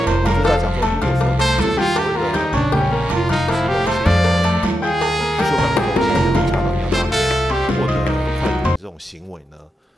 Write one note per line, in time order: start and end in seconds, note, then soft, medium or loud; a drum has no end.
0.00 0.19 A#3 medium
0.00 0.19 A#4 medium
0.00 0.19 A#5 medium
0.07 0.96 F1 medium
0.07 0.28 C5 medium
0.07 cowbell medium
0.07 high conga soft
0.07 low timbale medium
0.07 low agogo loud
0.07 short guiro medium
0.25 0.41 F4 medium
0.25 0.45 A#4 medium
0.25 0.41 F5 medium
0.25 0.41 F6 medium
0.25 cowbell medium
0.25 high conga medium
0.25 low timbale medium
0.25 low agogo medium
0.25 short guiro medium
0.44 0.75 F3 medium
0.44 0.76 F4 medium
0.44 0.56 A4 medium
0.44 0.76 F5 medium
0.44 cowbell loud
0.44 high conga soft
0.44 low agogo medium
0.44 long guiro medium
0.65 high conga soft
0.82 0.98 A3 medium
0.82 0.98 A4 medium
0.82 0.98 A5 medium
0.82 cowbell medium
0.82 high conga medium
0.82 low timbale medium
0.82 low agogo loud
0.82 short guiro medium
1.01 1.55 C2 loud
1.01 1.33 F3 medium
1.01 1.33 F4 medium
1.01 1.33 F5 medium
1.01 cowbell medium
1.01 high conga loud
1.01 short guiro medium
1.20 cowbell loud
1.20 high conga soft
1.20 low agogo medium
1.20 long guiro medium
1.39 1.70 A3 medium
1.39 1.71 A4 medium
1.39 1.62 C5 loud
1.39 1.70 A5 medium
1.39 cowbell medium
1.39 high conga soft
1.39 low agogo loud
1.58 2.48 D#2 medium
1.58 1.80 A4 loud
1.58 cowbell medium
1.58 high conga medium
1.58 low timbale medium
1.58 low agogo medium
1.58 short guiro medium
1.77 2.00 F4 loud
1.77 2.08 G4 medium
1.77 2.09 G5 medium
1.77 2.09 G6 medium
1.77 high conga medium
1.77 short guiro medium
1.96 2.19 G4 medium
1.96 cowbell loud
1.96 high conga soft
1.96 low agogo loud
1.96 long guiro medium
2.14 2.30 A#3 medium
2.14 2.38 F4 medium
2.14 2.31 A#4 medium
2.14 2.31 A#5 medium
2.14 high conga soft
2.33 2.55 D#4 medium
2.33 2.50 G4 medium
2.33 2.50 G5 medium
2.33 2.50 G6 medium
2.33 cowbell medium
2.33 high conga loud
2.33 low timbale medium
2.33 low agogo medium
2.33 short guiro medium
2.53 3.06 A#1 loud
2.53 2.69 C#4 medium
2.53 2.76 D4 medium
2.53 2.69 C#5 medium
2.53 2.69 C#6 medium
2.53 low conga medium
2.53 low agogo loud
2.53 short guiro medium
2.72 2.88 G3 medium
2.72 3.14 C#4 medium
2.72 2.88 G4 medium
2.72 2.89 G5 medium
2.72 cowbell loud
2.72 high conga soft
2.72 low conga medium
2.72 long guiro medium
2.91 3.22 A#3 medium
2.91 3.23 A#4 medium
2.91 3.23 A#5 medium
2.91 high conga soft
3.10 4.00 F1 medium
3.10 3.31 F4 medium
3.10 cowbell medium
3.10 high conga soft
3.10 low timbale medium
3.10 low agogo loud
3.10 short guiro medium
3.29 3.52 D#4 loud
3.29 3.45 F4 medium
3.29 3.46 F5 medium
3.29 3.46 F6 medium
3.29 cowbell medium
3.29 high conga medium
3.29 low agogo medium
3.29 short guiro medium
3.48 3.80 F3 medium
3.48 3.70 E4 medium
3.48 3.80 F4 medium
3.48 3.80 F5 medium
3.48 cowbell loud
3.48 high conga soft
3.48 low agogo medium
3.48 long guiro medium
3.68 3.88 G4 medium
3.68 high conga soft
3.87 4.03 A3 medium
3.87 4.03 A4 medium
3.87 4.07 C5 medium
3.87 4.03 A5 medium
3.87 cowbell medium
3.87 high conga medium
3.87 low timbale medium
3.87 low agogo loud
3.87 short guiro medium
4.05 4.59 F2 loud
4.05 4.37 F3 loud
4.05 4.37 F4 medium
4.05 4.63 D5 loud
4.05 4.37 F5 loud
4.05 cowbell medium
4.05 high conga loud
4.05 short guiro medium
4.24 cowbell loud
4.24 high conga soft
4.24 low agogo medium
4.24 long guiro medium
4.44 4.75 A3 medium
4.44 4.76 A4 medium
4.44 4.76 A5 medium
4.44 cowbell medium
4.44 high conga soft
4.44 low agogo loud
4.63 5.52 D#2 loud
4.63 cowbell medium
4.63 high conga medium
4.63 low timbale medium
4.63 low agogo medium
4.63 short guiro medium
4.82 5.13 F4 medium
4.82 5.43 G#4 loud
4.82 5.13 G5 medium
4.82 5.14 G6 medium
4.82 short guiro medium
5.01 cowbell loud
5.01 high conga soft
5.01 low agogo loud
5.01 long guiro medium
5.20 5.36 A#3 medium
5.20 5.36 A#4 medium
5.20 5.36 A#5 medium
5.20 high conga soft
5.38 5.55 G4 medium
5.38 5.81 A#4 loud
5.38 5.55 G5 medium
5.38 5.55 G6 medium
5.38 cowbell medium
5.38 high conga loud
5.38 low timbale medium
5.38 low agogo medium
5.38 short guiro medium
5.58 5.94 A#1 loud
5.58 5.74 C#4 medium
5.58 5.74 C#5 medium
5.58 5.74 C#6 medium
5.58 low conga medium
5.58 high timbale medium
5.58 low agogo loud
5.58 short guiro medium
5.71 high timbale medium
5.76 5.93 G3 medium
5.76 5.93 G4 medium
5.76 5.99 G#4 medium
5.76 5.93 G5 medium
5.76 cowbell loud
5.76 high bongo loud
5.76 high conga medium
5.76 long guiro medium
5.84 high timbale medium
5.96 6.14 G1 medium
5.96 6.28 A#3 medium
5.96 6.28 A#4 medium
5.96 6.45 A#4 loud
5.96 6.28 A#5 medium
5.96 high bongo loud
5.96 high conga medium
5.96 high timbale loud
6.10 low timbale loud
6.15 7.05 F1 medium
6.15 cowbell medium
6.15 low bongo medium
6.15 low conga loud
6.15 low agogo loud
6.15 short guiro medium
6.23 low timbale medium
6.34 6.50 F4 medium
6.34 6.51 F5 medium
6.34 6.51 F6 medium
6.34 cowbell medium
6.34 low bongo medium
6.34 low conga medium
6.34 low timbale loud
6.34 low agogo medium
6.34 short guiro medium
6.48 low timbale medium
6.54 6.85 F3 medium
6.54 6.85 F4 medium
6.54 6.86 F5 medium
6.54 high bongo medium
6.54 high conga soft
6.54 long guiro medium
6.73 high bongo soft
6.73 high conga soft
6.92 7.08 A3 medium
6.92 7.02 C4 medium
6.92 7.08 A4 medium
6.92 7.02 C5 loud
6.92 7.08 A5 medium
6.92 high bongo medium
6.92 high conga medium
6.92 high timbale medium
6.92 short guiro medium
7.11 7.65 C2 medium
7.11 7.53 A3 medium
7.11 7.43 F4 medium
7.11 7.53 A4 loud
7.11 7.43 F5 medium
7.11 7.43 F6 medium
7.11 short guiro medium
7.30 high bongo medium
7.30 high conga soft
7.30 high timbale medium
7.50 7.72 G3 medium
7.50 7.81 C4 medium
7.50 7.72 G4 loud
7.50 7.81 C5 medium
7.50 7.82 C6 medium
7.50 high bongo soft
7.50 high conga soft
7.50 high timbale medium
7.68 8.59 C2 medium
7.68 8.08 F3 medium
7.68 8.08 F4 medium
7.68 high bongo soft
7.68 low bongo medium
7.68 high conga medium
7.68 low timbale medium
7.68 short guiro medium
7.88 8.19 D#4 medium
7.88 8.19 D#5 medium
7.88 8.20 D#6 medium
7.88 high bongo soft
7.88 high conga medium
7.88 high timbale medium
7.88 short guiro medium
8.07 8.76 D#3 medium
8.07 8.76 D#4 medium
8.07 high bongo medium
8.07 high conga soft
8.07 high timbale medium
8.07 long guiro medium
8.27 8.42 A#3 medium
8.27 8.42 A#4 medium
8.27 8.43 A#5 medium
8.27 high bongo soft
8.27 high conga soft
8.45 8.61 F#3 medium
8.45 8.62 F#4 medium
8.45 8.62 F#5 medium
8.45 high bongo medium
8.45 high conga loud
8.45 high timbale medium
8.45 short guiro medium
8.64 8.76 F2 medium
8.64 8.76 C4 medium
8.64 8.76 C5 medium
8.64 8.76 C6 medium
8.64 high conga soft
8.64 low conga medium
8.64 high timbale medium
8.64 short guiro medium